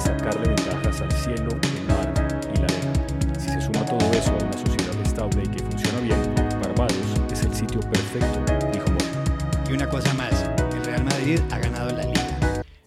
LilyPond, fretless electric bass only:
\new Staff \with { instrumentName = "Fretless electric bass" } { \clef bass \time 4/4 \key cis \dorian \tempo 4 = 114 cis,8 r16 cis,16 r16 cis16 r16 cis,16 cis,8 cis,8 cis16 r16 fis,16 c,16 | cis,8 r16 cis,16 r16 cis16 r16 cis,16 cis,8 cis,8 cis16 r16 fis,16 g,,16 | gis,,8 r16 gis,,16 r16 gis,16 r16 gis,,16 gis,,8 gis,,8 gis,16 r16 cis,16 g,,16 | gis,,8 r16 gis,,16 r16 gis,16 r16 gis,,16 gis,,8 gis,,8 gis,16 r16 cis,16 c,16 |
cis,8 r16 cis,16 r16 cis16 r16 cis,16 cis,8 cis,8 cis16 r16 fis,16 ais,,16 | b,,8 r16 b,,16 r16 b,16 r16 b,,16 b,,8 r16 b,,8 cis,16 g,,8 | }